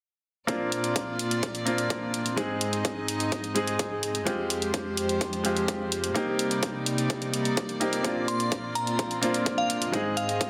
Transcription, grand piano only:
0.47 1.63 A#3 medium
0.47 1.64 C4 medium
0.47 1.64 D4 medium
0.47 1.64 F4 medium
1.65 2.34 A#3 medium
1.65 2.35 C4 medium
1.65 2.35 D4 medium
1.65 2.35 F4 medium
2.36 3.52 G#3 medium
2.36 3.53 C4 medium
2.36 3.53 D#4 medium
2.36 3.53 G#4 medium
3.55 4.23 G#3 medium
3.55 4.24 C4 medium
3.55 4.24 D#4 medium
3.55 4.24 G#4 medium
4.25 5.41 G#3 medium
4.25 5.42 C4 medium
4.25 5.42 F4 medium
4.25 5.42 G4 medium
5.44 6.12 G#3 medium
5.44 6.12 C4 medium
5.44 6.13 F4 medium
5.44 6.13 G4 medium
6.14 7.30 A#3 medium
6.14 7.31 C4 medium
6.14 7.31 D#4 medium
6.14 7.31 G4 medium
7.80 8.01 A#3 medium
7.80 8.02 C4 medium
7.80 8.02 D#4 medium
7.80 8.02 G4 medium
8.03 9.19 A#3 medium
8.03 9.20 C4 medium
8.03 9.20 D4 medium
8.03 9.20 F4 medium
9.21 9.90 A#3 medium
9.21 9.90 C4 medium
9.21 9.91 D4 medium
9.21 9.91 F4 medium
9.92 10.49 G#3 medium
9.92 10.49 C4 medium
9.92 10.49 D#4 medium
9.92 10.49 G#4 medium

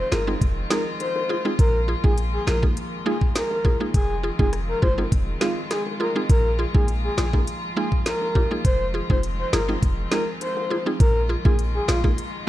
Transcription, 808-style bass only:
0.12 0.36 G1 medium
0.41 0.65 F1 loud
1.59 1.95 A#1 loud
2.04 2.39 A#1 loud
2.47 2.71 A#1 medium
3.94 4.31 F1 loud
4.39 4.74 F1 loud
4.83 5.06 G1 loud
5.12 5.36 F1 loud
6.30 6.66 A#1 loud
6.75 7.10 A#1 loud
7.18 7.42 A#1 medium
8.65 9.01 F1 loud
9.10 9.45 F1 loud
9.53 9.77 G1 medium
9.83 10.06 F1 loud
11.00 11.37 A#1 loud
11.45 11.80 A#1 loud
11.88 12.12 A#1 medium

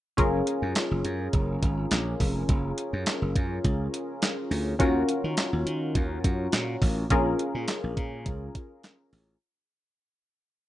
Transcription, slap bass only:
0.18 0.41 F#1 loud
0.62 0.73 F#2 medium
0.91 1.02 F#1 medium
1.05 1.27 F#2 loud
1.33 1.56 F#1 medium
1.63 1.85 G#1 loud
1.91 2.14 A#1 medium
2.20 2.43 F1 medium
2.49 2.71 F#1 loud
2.93 3.04 F#2 medium
3.22 3.32 F#1 medium
3.36 3.58 F#2 loud
3.65 3.87 C#2 medium
4.51 4.73 D2 medium
4.80 5.02 D#2 loud
5.24 5.35 D#3 medium
5.53 5.63 D#2 medium
5.66 5.97 D#3 loud
5.95 6.18 D#2 loud
6.24 6.47 F#2 loud
6.53 6.75 A#2 medium
6.82 7.04 A1 medium
7.11 7.33 A#1 loud
7.55 7.65 A#2 medium
7.84 7.94 A#1 medium
7.97 8.28 A#2 loud
8.26 8.48 C#2 medium
9.12 9.35 A1 medium

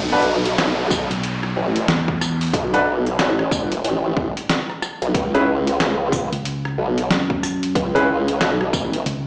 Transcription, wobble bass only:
0.00 0.56 B1 loud
0.58 1.08 B1 medium
1.56 1.87 A1 loud
2.54 3.17 B1 loud
3.19 3.82 A1 loud
3.84 4.34 A1 loud
5.02 5.13 B1 loud
5.14 5.78 C#2 loud
5.80 6.29 C#2 loud
6.78 7.08 B1 medium
7.75 8.39 C#2 loud
8.41 9.04 B1 loud

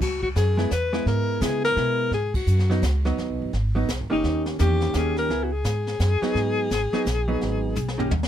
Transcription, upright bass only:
0.00 0.35 C#2 medium
0.36 0.70 F#2 loud
0.71 1.05 E2 medium
1.06 1.40 G#2 medium
1.41 1.75 C#3 loud
1.76 2.10 B2 medium
2.11 2.46 G#2 medium
2.47 2.81 F#2 loud
2.82 3.16 C#2 medium
3.17 3.29 D#2 medium
3.29 3.41 B1 medium
3.42 3.52 G#1 medium
3.53 3.87 G#1 medium
3.89 4.00 B1 medium
4.00 4.12 G#1 soft
4.12 4.23 F#1 medium
4.24 4.58 D#2 medium
4.60 4.93 E2 loud
4.94 5.28 D#2 medium
5.29 5.63 C#2 medium
5.64 5.99 G#2 loud
6.00 6.20 F#2 medium
6.22 muted upright bass stroke soft
6.35 6.69 G#2 medium
6.70 6.91 G#1 medium
6.92 muted upright bass stroke soft
7.05 7.40 A#1 medium
7.41 7.75 G#1 medium
7.76 8.10 B1 loud
8.11 8.27 D#2 medium

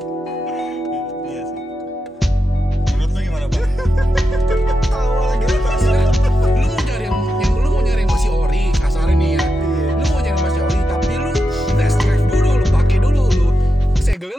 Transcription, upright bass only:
2.22 3.82 F#1 loud
3.85 5.78 E1 medium
5.81 6.62 F#1 loud
6.66 7.09 A1 medium
7.11 7.41 G#1 medium
7.44 9.04 E1 loud
9.07 11.00 D2 medium
11.03 11.67 E1 loud
11.68 12.30 G#1 medium
12.33 12.62 G#1 medium
12.65 14.13 F#1 loud

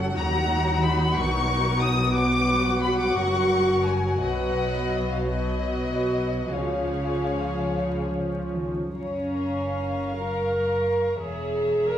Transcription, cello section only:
0.00 0.17 F#2 medium
0.17 1.16 D#2 medium
1.18 3.16 B2 medium
3.17 4.19 F#2 medium
4.22 6.48 B2 medium
6.51 7.64 C#3 medium
7.75 8.12 C#3 medium
8.16 8.55 F3 medium
8.56 8.96 D#3 medium
8.95 11.17 F#2 medium
11.21 11.97 E2 medium

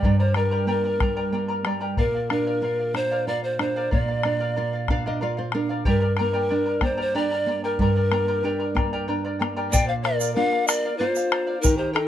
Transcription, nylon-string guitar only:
0.05 1.94 G2 medium
0.35 0.67 G3 soft
0.67 0.99 A#3 soft
1.00 1.32 G3 soft
1.33 1.64 A#3 soft
1.65 1.97 G3 soft
1.98 3.88 A#2 medium
2.30 2.62 D4 soft
2.62 2.94 F4 medium
2.94 3.26 D4 soft
3.27 3.59 F4 soft
3.59 3.91 D4 medium
3.92 5.82 A#2 medium
4.25 4.56 D4 soft
4.58 4.88 F4 medium
4.90 5.21 D4 soft
4.90 5.05 F5 medium
5.07 5.21 D#5 medium
5.22 5.53 F4 soft
5.22 5.37 D5 medium
5.38 5.53 C5 medium
5.55 5.86 D4 medium
5.55 5.84 A#4 medium
5.87 7.76 G2 medium
6.20 6.50 A#3 medium
6.51 6.82 D4 medium
6.82 7.13 A#3 soft
7.15 7.46 D4 soft
7.46 7.78 A#3 medium
7.79 9.68 G2 medium
8.11 8.43 A#3 soft
8.44 8.75 D4 soft
8.75 9.06 A#3 soft
9.08 9.39 D4 soft
9.41 9.71 A#3 soft
9.72 10.34 A#2 medium
10.36 10.88 A#3 medium
10.36 10.87 D4 soft
10.36 10.88 F4 medium
11.00 11.51 A#3 soft
11.00 11.51 D4 soft
11.00 11.52 F4 medium
11.64 12.07 D#3 medium

